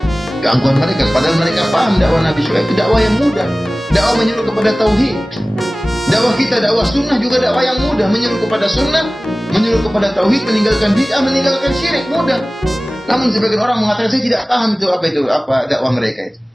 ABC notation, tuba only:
X:1
M:2/4
L:1/8
Q:1/4=124
K:Bbm
V:1 name="Tuba" clef=bass
A,,,2 E,,2 | D,,2 D,,2 | E,,2 B,,,2 | B,,,2 F,,2 |
A,,,2 C,,2 | D,,2 A,,,2 | B,,, D,, C,, B,,, | B,,,2 F,,2 |
B,,,2 B,,,2 | E,,2 B,,,2 | E,,2 _C,,2 | B,,,2 F,,2 |
B,,,2 B,,,2 | E,,2 B,,,2 |]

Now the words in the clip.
keangkuhan mereka padahal mereka paham dakwah Nabi Syuaib itu dakwah yang mudah. Dakwah menyuruh kepada tauhid. Dakwah kita dakwah sunnah juga dakwah yang mudah, menyuruh kepada sunnah, menyuruh kepada tauhid, meninggalkan bid'ah, meninggalkan syirik, mudah. Namun sebagian orang mengatakan saya tidak paham itu apa itu apa dakwah mereka itu.